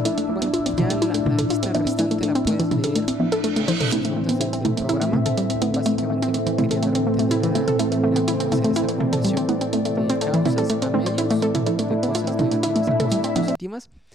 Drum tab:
HH |xx-xxxxxxx-xxxxx|xxxxxxxxxx-xxxxx|xx-xxxxxxx-xxxxx|xx-xxxxxxx-xxxxx|
T2 |------o---oo----|------o--------o|------o---oo----|------o--------o|

HH |xx-xxxxxxx-xxxxx|xx-xxxxxxx-xxxxx|xx-xxxxxxx-xxxxx|
T2 |------o---oo----|------o--------o|------o---oo----|